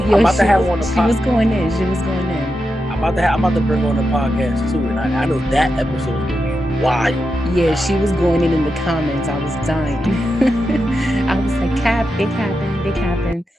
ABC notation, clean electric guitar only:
X:1
M:4/4
L:1/16
Q:1/4=72
K:Cmix
V:1 name="Clean electric guitar"
C, E G E A, G C E C, E G E A, G C E | C, E G E G, G D E C, E G E G, G D E | C, E G E G, G D E C, E G E G, G D E | B,, D G D F, G B, D B,, D G D F, G B, D |]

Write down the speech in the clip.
yo I'm about to have was, on the. She was going in. She was going in. I'm about to have, I'm about to bring on the podcast too, and I, I know that episode is gonna be wild. Yeah, um, she was going in in the comments. I was dying. I was like, "Cap, they capping, they capping."